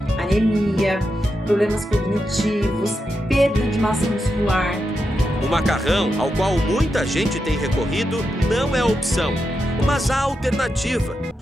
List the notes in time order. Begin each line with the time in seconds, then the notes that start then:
Already playing: C#2 B3 G#4
0.06 B2 C#5, kick, closed hi-hat
0.29 A1 A2 F#4 A4, kick, closed hi-hat
0.54 C#4, closed hi-hat
0.65 E2
0.77 C#2 E4 B4, snare, closed hi-hat
1.00 A1 C#4, kick, closed hi-hat
1.12 A1
1.22 A2 D#5, kick, closed hi-hat
1.33 A1
1.46 A2 C#4 E5, closed hi-hat
1.68 F#1 E4, closed hi-hat
1.91 A1 A2 F#4 B4, kick, closed hi-hat
2.15 C#4 C#5, closed hi-hat
2.27 F#1
2.38 A1 E4, snare, closed hi-hat
2.61 A2 C#4 B4, kick, closed hi-hat
2.73 A2
2.83 C#3 E5, snare, closed hi-hat
3.06 A1 B2, snare, closed hi-hat
3.31 A2 C#5, kick, closed hi-hat
3.54 G#1 G#2 D#3 G#3 B3 D#4 F#4 G#4, kick, closed hi-hat
3.77 G#3 B3 D#4 G#4, closed hi-hat
3.91 D#2
3.99 B1 G#3 B3 D#4 G#4 B4, snare, closed hi-hat
4.24 G#1 G#3 B3 D#4 G#4, kick, closed hi-hat
4.36 G#1
4.47 G#2 D#3 G#3 B3 D#4 G#4 C#5, kick, closed hi-hat
4.61 G#1
4.71 G#2 G#3 B3 D#4 G#4 D#5, closed hi-hat
4.93 F#1 G#3 B3 D#4 G#4, closed hi-hat
5.17 G#1 G#2 D#3 G#3 B3 D#4 F#4 G#4 B4, kick, closed hi-hat
5.41 G#3 B3 D#4 G#4 C#5, closed hi-hat
5.53 F#1
5.64 G#1 G#3 B3 D#4 G#4, snare, closed hi-hat
5.87 G#2 G#3 B3 D#4 G#4 B4, kick, closed hi-hat
5.99 G#2
6.10 G#2 D#3 G#3 B3 D#4 G#4 D#5, closed hi-hat
6.33 G#1 G#3 B3 D#4 G#4, snare, closed hi-hat
6.55 G#3 B3 C#4 D#4 G#4 B4, kick, snare, closed hi-hat
6.69 D#4
6.78 F#1 F#2 C#3 F#3 A3 C#4 A4, kick, closed hi-hat
7.03 F#3 A3 C#4 A4, snare, closed hi-hat
7.14 C#2
7.24 A1 F#3 A3 C#4 A4 B4, snare, closed hi-hat
7.38 E4
7.47 F#1 F#3 A3 C#4 A4, kick, snare, closed hi-hat
7.60 F#1
7.70 F#2 C#3 F#3 A3 C#4 A4 D#5, kick, closed hi-hat
7.85 F#1
7.93 F#2 F#3 A3 C#4 A4 E5, closed hi-hat
8.16 E1 F#3 A3 C#4 E4 A4, snare, closed hi-hat
8.39 E1 E3 G#3 B3 E4 F#4 G#4 B4, kick, closed hi-hat
8.62 B3 E4 G#4 C#5, snare, closed hi-hat
8.75 D#2
8.85 E1 G#3 B3 C#4 E4 G#4, snare, closed hi-hat
9.09 E2 A3 B3 E4 G#4 B4, kick, snare, closed hi-hat
9.21 E2 B3
9.32 B2 E3 G#3 B3 E4 G#4 E5
9.36 snare, closed hi-hat
9.57 E1 B3 E4 G#4, closed hi-hat
9.81 G#3 B3 D#4 E4 G#4 C#5, kick, closed hi-hat
10.04 E1 E3 G#5, kick, closed hi-hat
10.29 D#4, closed hi-hat
10.40 C#2
10.51 G#4 C#5, snare, closed hi-hat
10.62 B1
10.75 B3, kick, closed hi-hat
10.85 E2
10.98 D#4 B4, kick, closed hi-hat
11.20 E2 G#4, snare, closed hi-hat